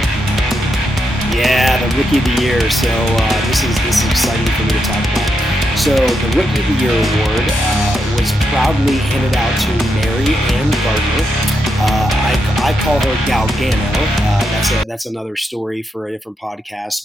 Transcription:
<<
  \new Staff \with { instrumentName = "Distorted electric guitar" } { \clef bass \time 4/4 \key cis \minor \tempo 4 = 129 <cis, gis,>16 <cis, gis,>16 <cis, gis,>16 <e, b,>16 <cis, gis,>16 <cis, gis,>16 <cis, gis,>16 <cis, gis,>16 <b, fis>16 <cis, gis,>16 <cis, gis,>16 <fis, cis fis>8 <cis, gis,>16 <cis, gis,>16 <cis, gis,>16 | <cis, gis,>16 <cis, gis,>16 <cis, gis,>16 <e, b,>16 <cis, gis,>16 <cis, gis,>16 <cis, gis,>16 <cis, gis,>16 <b, fis>16 <cis, gis,>16 <cis, gis,>16 <fis, cis fis>8 <cis, gis,>16 <cis, gis,>16 <cis, gis,>16 | <cis, gis,>16 <cis, gis,>16 <cis, gis,>16 <e, b,>16 <cis, gis,>16 <cis, gis,>16 <cis, gis,>16 <cis, gis,>16 <b, fis>16 <cis, gis,>16 <cis, gis,>16 <gis, dis gis>8 <cis, gis, cis>8 <fis, cis>16 | <cis, gis,>16 <cis, gis,>16 <cis, gis,>16 <e, b,>16 <cis, gis,>16 <cis, gis,>16 <cis, gis,>16 <cis, gis,>16 <b, fis>16 <cis, gis,>16 <cis, gis,>16 <gis, dis gis>8 <cis, gis, cis>8 <fis, cis>16 |
<cis, gis, cis>8 <cis, gis,>8 <cis, gis,>8 <cis, gis,>8 <cis, gis, cis>8 <cis, gis,>8 <cis, gis,>8 <cis, gis,>8 | <cis, gis, cis>8 <cis, gis,>8 <cis, gis,>8 <cis, gis,>8 <cis, gis, cis>8 <cis, gis,>8 <gis, dis gis>8 <d, a, d>8 | <cis, gis, cis>8 <cis, gis,>8 <cis, gis,>8 <cis, gis,>8 <cis, gis, cis>8 <cis, gis,>8 <cis, gis,>8 <cis, gis,>8 | <cis, gis, cis>8 <cis, gis,>8 <cis, gis,>8 <cis, gis,>8 <cis, gis, cis>8 <cis, gis,>8 <a, e a>8 <gis, dis gis>8 | }
  \new Staff \with { instrumentName = "Picked electric bass" } { \clef bass \time 4/4 \key cis \minor cis,,16 cis,,16 cis,,16 e,,16 cis,,16 cis,,16 cis,,16 cis,,16 b,,16 cis,,16 cis,,16 fis,,8 cis,,16 cis,,16 cis,,16 | cis,,16 cis,,16 cis,,16 e,,16 cis,,16 cis,,16 cis,,16 cis,,16 b,,16 cis,,16 cis,,16 fis,,8 cis,,16 cis,,16 cis,,16 | cis,,16 cis,,16 cis,,16 e,,16 cis,,16 cis,,16 cis,,16 cis,,16 b,,16 cis,,16 cis,,16 gis,,8 cis,,8 fis,,16 | cis,,16 cis,,16 cis,,16 e,,16 cis,,16 cis,,16 cis,,16 cis,,16 b,,16 cis,,16 cis,,16 gis,,8 cis,,8 fis,,16 |
cis,,4 cis,,8 cis,,8 cis,4 cis,,8 cis,,8 | cis,,8 cis,,8 cis,,8 cis,,8 cis,,8 g,,8 gis,,8 d,,8 | cis,,4 cis,,8 cis,,8 cis,4 cis,,8 cis,,8 | cis,,8 cis,,8 cis,,8 cis,,8 cis,,8 gis,,8 a,,8 gis,,8 | }
  \new DrumStaff \with { instrumentName = "Drums" } \drummode { \time 4/4 <bd cymr>8 cymr16 bd16 <cymr sn>8 <bd cymr>8 <bd cymr>8 cymr16 bd16 <cymr sn>16 sn16 <bd cymr>8 | <bd cymr>8 cymr16 bd16 <cymr sn>8 <bd cymr>8 <bd cymr>8 cymr16 bd16 <cymr sn>16 sn16 <bd cymr>8 | <bd cymr>8 cymr16 bd16 <cymr sn>8 <bd cymr>8 <bd cymr>8 cymr16 bd16 <cymr sn>16 bd16 cymr8 | <bd cymr>8 cymr16 bd16 <cymr sn>8 <bd cymr>8 <bd cymr>8 cymr8 sn16 toml16 bd16 tomfh16 |
<cymc bd>8 cymr8 <cymr sn>8 <bd cymr>8 <bd cymr>8 <bd cymr>8 <cymr sn>8 cymr8 | <bd cymr>8 cymr8 <cymr sn>8 <bd cymr>8 <bd cymr>8 <bd cymr>8 <cymr sn>8 cymr8 | <cymc bd>8 cymr8 <cymr sn>8 <bd cymr>8 <bd cymr>8 <bd cymr>8 <cymr sn>8 cymr8 | <bd cymr>8 cymr8 <cymr sn>8 <bd cymr>8 <bd cymr>8 <bd cymr>8 <cymr sn>8 cymr8 | }
>>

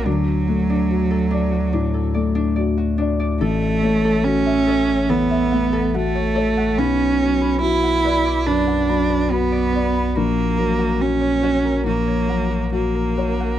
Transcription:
<<
  \new Staff \with { instrumentName = "Harp" } { \time 4/4 \key b \minor \tempo 4 = 71 <d' fis' fis''>8 fis'16 d'8 a'16 d'16 fis'16 d'16 a'16 d''16 d'16 d''16 fis'16 d'16 d''16 | a'8 cis''16 a'8 e''16 a'16 cis''16 a'16 e''16 fis''16 a'16 fis''16 cis''16 a'16 fis''16 | b'8. b'8 fis''16 b'16 d''16 b'16 fis''16 b''16 b'16 b''16 d''16 b'16 b''16 | fis'8 ais'16 fis'8 cis''16 fis'16 ais'16 fis'16 cis''16 fis''16 fis'16 fis''16 ais'16 fis'16 fis''16 | }
  \new Staff \with { instrumentName = "Felt piano" } { \time 4/4 \key b \minor d,8 a8 fis'8 d''8 a,8 a8 fis'8 d''8 | a,,8 a8 fis'8 cis''8 e,8 a8 fis'8 cis''8 | b,,8 fis8 fis'8 d''8 fis,8 fis8 fis'8 d''8 | ais,,8 fis8 fis'8 cis''8 ais,,8 fis8 fis'8 cis''8 | }
  \new Staff \with { instrumentName = "Cello" } { \time 4/4 \key b \minor fis2. r4 | a4 cis'4 b4 a4 | cis'4 e'4 d'4 b4 | ais4 cis'4 ais4 ais4 | }
  \new Staff \with { instrumentName = "Sub bass" } { \clef bass \time 4/4 \key b \minor d,1 | a,,1 | b,,1 | ais,,1 | }
>>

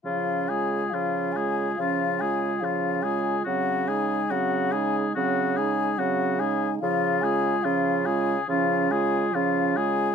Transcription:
<<
  \new Staff \with { instrumentName = "Flute" } { \time 4/4 \key des \major \tempo 4 = 71 f''8 aes''8 f''8 aes''8 f''8 aes''8 f''8 aes''8 | ges''8 aes''8 ges''8 aes''8 ges''8 aes''8 ges''8 aes''8 | f''8 aes''8 f''8 aes''8 f''8 aes''8 f''8 aes''8 | }
  \new Staff \with { instrumentName = "Oboe" } { \time 4/4 \key des \major f'8 aes'8 f'8 aes'8 f'8 aes'8 f'8 aes'8 | ges'8 aes'8 ges'8 aes'8 ges'8 aes'8 ges'8 aes'8 | f'8 aes'8 f'8 aes'8 f'8 aes'8 f'8 aes'8 | }
  \new Staff \with { instrumentName = "Clarinet" } { \time 4/4 \key des \major des'8 f'8 des'8 f'8 des'8 f'8 des'8 f'8 | c'8 ees'8 c'8 ees'8 c'8 ees'8 c'8 ees'8 | des'8 f'8 des'8 f'8 des'8 f'8 des'8 f'8 | }
  \new Staff \with { instrumentName = "French horn" } { \clef bass \time 4/4 \key des \major f8 aes8 f8 aes8 f8 aes8 f8 aes8 | ges8 aes8 ges8 aes8 ges8 aes8 ges8 aes8 | f8 aes8 f8 aes8 f8 aes8 f8 aes8 | }
  \new Staff \with { instrumentName = "Bassoon" } { \clef bass \time 4/4 \key des \major des4 des4 des4 des4 | des4 des4 des4 des4 | des4 des4 des4 des4 | }
>>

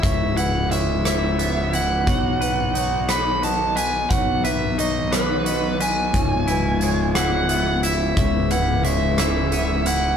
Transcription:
<<
  \new Staff \with { instrumentName = "Lead electric guitar" } { \time 6/8 \key cis \minor \tempo 4. = 59 e''8 fis''8 e''8 e''4 fis''8~ | fis''4. b''8 a''8 gis''8 | fis''8 e''8 dis''8 b'4 gis''8~ | gis''4. fis''4 e''8 |
e''8 fis''8 e''8 e''4 fis''8 | }
  \new Staff \with { instrumentName = "Clean electric guitar" } { \time 6/8 \key cis \minor cis''8 b'8 cis''4 e''4 | cis''8 b'8 cis''4 dis''4 | cis''8 b'8 cis''4 dis''4 | cis''8 b'8 cis''4 e''4 |
cis''8 b'8 cis''4 e''4 | }
  \new Staff \with { instrumentName = "Clean electric guitar" } { \time 6/8 \key cis \minor <cis, gis b e'>8 e'8 gis8 e'8 b8 e'8 | b,8 b'8 dis'8 b'8 fis'8 b'8 | b,8 b'8 dis'8 b'8 fis'8 b'8 | cis,8 e'8 gis8 e'8 b8 e'8 |
cis,8 e'8 gis8 e'8 b8 e'8 | }
  \new Staff \with { instrumentName = "Ambient pad" } { \clef bass \time 6/8 \key cis \minor << { <cis e gis e'>2. | dis2.~ | dis2. | <cis e gis e'>2.~ |
<cis e gis e'>2. | } \\ { b2. | fis2.~ | fis2. | r2. |
cis'2. | } >> }
  \new Staff \with { instrumentName = "Fingered electric bass" } { \clef bass \time 6/8 \key cis \minor cis,,2. | b,,2. | b,,2. | cis,,2. |
cis,,2. | }
  \new DrumStaff \with { instrumentName = "Drums" } \drummode { \time 6/8 <hh bd>8 hh8 hh8 <hh ss>8 hh8 hh8 | <hh bd>8 hh8 hh8 <hh ss>8 hh8 hh8 | <hh bd>8 hh8 hh8 <hh ss>8 hh8 hh8 | <hh bd>8 hh8 hh8 <hh ss>8 hh8 hh8 |
<hh bd>8 hh8 hh8 <hh ss>8 hh8 hh8 | }
>>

